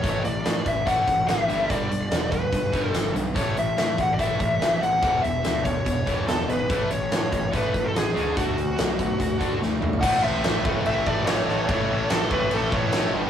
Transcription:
Already playing: lead electric guitar C#5
0.03 picked electric bass A1, distorted electric guitar A2 E3 A3, kick, closed hi-hat
0.23 picked electric bass A1, distorted electric guitar A2 E3, lead electric guitar D5, closed hi-hat
0.44 distorted electric guitar A2 E3, picked electric bass A2, snare, closed hi-hat
0.65 picked electric bass A1, distorted electric guitar A2 E3, lead electric guitar E5, kick, closed hi-hat
0.85 picked electric bass A1, distorted electric guitar A2 E3 A3, lead electric guitar F#5, kick, closed hi-hat
1.06 picked electric bass A1, distorted electric guitar A2 E3, kick, closed hi-hat
1.26 picked electric bass A1, distorted electric guitar A2 E3, lead electric guitar E5, snare, closed hi-hat
1.47 picked electric bass G1, distorted electric guitar G2 D3 G3, closed hi-hat
1.69 picked electric bass G1, distorted electric guitar G2 D3 G3, lead electric guitar D5, kick, closed hi-hat
1.90 picked electric bass G1, distorted electric guitar G2 D3, closed hi-hat
2.11 picked electric bass E1, distorted electric guitar G2 D3, snare, closed hi-hat
2.31 distorted electric guitar G2 D3, lead electric guitar B4, kick, closed hi-hat
2.53 picked electric bass G1, distorted electric guitar G2 D3, kick, closed hi-hat
2.73 picked electric bass G1, distorted electric guitar G2 D3 G3, kick, closed hi-hat
2.89 lead electric guitar A4
2.94 picked electric bass G1, distorted electric guitar G2 D3, snare, closed hi-hat
3.15 picked electric bass B1, distorted electric guitar G2 D3, closed hi-hat
3.34 picked electric bass A1, distorted electric guitar A2 E3 A3, lead electric guitar C#5, kick, closed hi-hat
3.56 picked electric bass A1, distorted electric guitar A2 E3, lead electric guitar E5, closed hi-hat
3.77 distorted electric guitar A2 E3, picked electric bass A2, lead electric guitar E5, snare, closed hi-hat
3.97 picked electric bass A1, distorted electric guitar A2 E3, lead electric guitar F#5, kick, closed hi-hat
4.13 lead electric guitar D5
4.19 picked electric bass A1, distorted electric guitar A2 E3 A3, lead electric guitar E5, kick, closed hi-hat
4.40 picked electric bass A1, distorted electric guitar A2 E3, kick, closed hi-hat
4.61 picked electric bass A1, distorted electric guitar A2 E3, snare, closed hi-hat
4.82 picked electric bass A1, distorted electric guitar A2 E3, lead electric guitar F#5, closed hi-hat
5.03 picked electric bass E1, distorted electric guitar E2 B2 E3, kick, closed hi-hat
5.23 picked electric bass E1, distorted electric guitar E2 B2, lead electric guitar E5, closed hi-hat
5.44 picked electric bass D2, distorted electric guitar E2 B2, snare, closed hi-hat
5.64 distorted electric guitar E2 B2, lead electric guitar C#5, kick, closed hi-hat
5.86 picked electric bass E1, distorted electric guitar E2 B2, kick, closed hi-hat
6.06 picked electric bass E1, distorted electric guitar E2 B2 E3, kick, closed hi-hat
6.28 picked electric bass E1, distorted electric guitar E2 B2, lead electric guitar A4, snare, closed hi-hat
6.48 picked electric bass G#1, distorted electric guitar E2 B2, lead electric guitar B4, closed hi-hat
6.69 picked electric bass A1, distorted electric guitar A2 E3 A3, kick, closed hi-hat
6.90 picked electric bass A1, distorted electric guitar A2 E3, lead electric guitar C#5, closed hi-hat
7.12 distorted electric guitar A2 E3, picked electric bass A2, snare, closed hi-hat
7.31 picked electric bass A1, distorted electric guitar A2 E3, kick, closed hi-hat
7.52 picked electric bass A1, distorted electric guitar A2 E3 A3, kick, closed hi-hat
7.56 lead electric guitar B4
7.73 picked electric bass A1, distorted electric guitar A2 E3, kick, closed hi-hat
7.84 lead electric guitar A4
7.94 picked electric bass A1, distorted electric guitar A2 E3, lead electric guitar G#4, snare, closed hi-hat
8.15 picked electric bass D2, distorted electric guitar D3 A3 D4, closed hi-hat
8.36 picked electric bass D2, distorted electric guitar D3 A3 D4, lead electric guitar F#4, kick, closed hi-hat
8.56 picked electric bass D2, distorted electric guitar D3 A3, closed hi-hat
8.78 picked electric bass B1, distorted electric guitar D3 A3, snare, closed hi-hat
8.99 distorted electric guitar D3 A3, kick, closed hi-hat
9.20 picked electric bass D2, distorted electric guitar D3 A3, kick, closed hi-hat
9.40 picked electric bass D2, distorted electric guitar D3 A3 D4, kick, closed hi-hat
9.61 picked electric bass D2, distorted electric guitar D3 A3, snare
9.73 high tom
9.81 picked electric bass D2, distorted electric guitar D3 A3, mid tom
9.93 floor tom
10.01 picked electric bass A1, distorted electric guitar A2 E3 A3, lead electric guitar F#5, kick, crash
10.05 distorted electric guitar A3
10.23 picked electric bass A1, distorted electric guitar A2 E3 A3, lead electric guitar E5
10.44 picked electric bass A1, distorted electric guitar A2 E3 A3, snare, crash
10.62 picked electric bass F#1, distorted electric guitar A2 E3 A3, kick
10.85 picked electric bass A1, distorted electric guitar A2 E3 A3, lead electric guitar E5, crash
11.06 picked electric bass A1, distorted electric guitar A2 E3 A3, lead electric guitar D5, kick
11.25 picked electric bass A1, distorted electric guitar A2 E3 A3, lead electric guitar C#5, snare, crash
11.39 snare
11.47 picked electric bass A1, distorted electric guitar A2 E3 A3, snare
11.67 picked electric bass A1, distorted electric guitar A2 E3 A3, lead electric guitar C#5, kick, crash
11.90 picked electric bass A1, distorted electric guitar A2 E3 A3
12.09 picked electric bass A1, distorted electric guitar A2 E3 A3, lead electric guitar A4, snare, crash
12.30 picked electric bass A1, distorted electric guitar A2 E3 A3, lead electric guitar B4, kick
12.51 picked electric bass A1, distorted electric guitar A2 E3 A3, lead electric guitar A4, crash
12.71 picked electric bass A1, distorted electric guitar A2 E3 A3, lead electric guitar C#5, kick
12.92 picked electric bass A1, distorted electric guitar A2 E3 A3, snare, crash
13.12 picked electric bass G1, distorted electric guitar G2 D3 G3

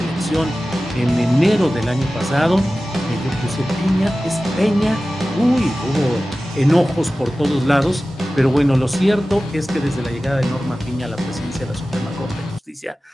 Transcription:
Already playing: picked electric bass E1, distorted electric guitar E2 B2
0.00 distorted electric guitar E3
0.16 snare
0.33 picked electric bass D1, distorted electric guitar D2 A2 D3, lead electric guitar F#5, kick, crash
0.53 lead electric guitar D5, crash
0.70 picked electric bass E1, distorted electric guitar E2 B2 E3, snare, crash
0.90 picked electric bass G1, distorted electric guitar G2 D3 G3, kick, crash
1.06 picked electric bass A1, distorted electric guitar A2 E3 A3, lead electric guitar E5, kick, crash
1.27 crash
1.43 picked electric bass D1, distorted electric guitar D2 A2 D3, lead electric guitar F#5, snare, crash
1.60 picked electric bass D1, lead electric guitar D5, crash
1.65 distorted electric guitar D2 A2
1.80 lead electric guitar C#5, kick, crash
2.01 picked electric bass F#1, distorted electric guitar F#2 C#3 F#3, kick, crash
2.17 lead electric guitar D5, snare, crash
2.38 picked electric bass D1, distorted electric guitar D2 A2, crash
2.57 picked electric bass D1, distorted electric guitar D2 A2, kick, crash
2.76 picked electric bass D1, distorted electric guitar D2 A2, crash
2.91 overdriven electric guitar E2, snare, crash
2.95 picked electric bass E1, distorted electric guitar E2 B2 E3
3.13 crash
3.29 picked electric bass D1, overdriven electric guitar D2 A2, lead electric guitar F#5, kick, crash
3.33 distorted electric guitar D2 A2 D3
3.46 lead electric guitar C#5 D5
3.51 crash
3.68 picked electric bass E1, distorted electric guitar E2 B2 E3, snare, crash
3.88 picked electric bass G1, distorted electric guitar G2 D3 G3, kick, crash
4.05 picked electric bass A1, distorted electric guitar A2 E3, lead electric guitar E5, kick, crash
4.09 distorted electric guitar A3
4.22 lead electric guitar E5
4.26 crash
4.42 picked electric bass D1, distorted electric guitar D2 A2 D3, lead electric guitar D5, snare, crash
4.62 picked electric bass D1, distorted electric guitar D2 A2, crash
4.82 picked electric bass G1, distorted electric guitar G2 D3 G3, kick, crash
5.01 crash
5.18 picked electric bass A1, distorted electric guitar A2 E3 A3, snare, crash
5.40 crash
5.57 picked electric bass D1, distorted electric guitar D2 A2 D3, kick, crash
5.77 crash
5.94 picked electric bass G1, distorted electric guitar G2 D3 G3, snare, crash
6.14 snare
6.32 picked electric bass A1, distorted electric guitar A2 E3 A3, kick, crash
6.50 picked electric bass A1, distorted electric guitar A2 E3, open hi-hat
6.69 picked electric bass A2, distorted electric guitar A2 E3, snare, open hi-hat
6.88 picked electric bass A1, distorted electric guitar A2 E3 A3, kick, open hi-hat
7.05 picked electric bass A1, distorted electric guitar A2 E3, kick, open hi-hat
7.24 picked electric bass A1, distorted electric guitar A2 E3, kick, open hi-hat
7.43 picked electric bass E2, distorted electric guitar A2 E3, snare, open hi-hat
7.62 picked electric bass E2, distorted electric guitar A2 E3, open hi-hat
7.81 picked electric bass G1, distorted electric guitar G2 D3 G3, kick, open hi-hat
7.99 picked electric bass G1, distorted electric guitar G2 D3, open hi-hat
8.18 distorted electric guitar G2 D3, picked electric bass G2, snare, open hi-hat
8.36 picked electric bass G1, distorted electric guitar G2 D3 G3, kick, open hi-hat
8.56 picked electric bass G1, distorted electric guitar G2 D3, kick, open hi-hat
8.75 picked electric bass G1, distorted electric guitar G2 D3, kick, open hi-hat
8.93 picked electric bass D2, distorted electric guitar G2 D3, snare, open hi-hat
9.11 picked electric bass D2, distorted electric guitar G2 D3, open hi-hat
9.30 picked electric bass D1, distorted electric guitar D2 A2 D3, kick, open hi-hat
9.49 picked electric bass D1, distorted electric guitar D2 A2, open hi-hat
9.68 picked electric bass D2, distorted electric guitar D2 A2, snare, open hi-hat
9.86 picked electric bass D1, distorted electric guitar D2 A2 D3, kick, open hi-hat
10.05 picked electric bass D1, distorted electric guitar D2 A2, kick, open hi-hat
10.23 picked electric bass D1, distorted electric guitar D2 A2, kick, open hi-hat
10.42 picked electric bass A1, distorted electric guitar D2 A2, snare, open hi-hat
10.60 picked electric bass A1, distorted electric guitar D2 A2, open hi-hat
10.80 picked electric bass D1, distorted electric guitar D2 A2, kick, open hi-hat
10.98 picked electric bass D1, distorted electric guitar D2 A2, open hi-hat
11.17 distorted electric guitar D2 A2, picked electric bass D2, snare, open hi-hat
11.36 picked electric bass D1, distorted electric guitar D2 A2 D3, kick, open hi-hat
11.54 picked electric bass D1, distorted electric guitar D2 A2, kick, open hi-hat
11.72 picked electric bass D1, distorted electric guitar D2 A2, kick, open hi-hat
11.91 picked electric bass A1, distorted electric guitar D2 A2, snare, open hi-hat
12.10 picked electric bass G#1, distorted electric guitar D2 A2, snare
12.29 picked electric bass A1, distorted electric guitar A2 E3 A3, kick, open hi-hat
12.48 picked electric bass A1, distorted electric guitar A2 E3, open hi-hat

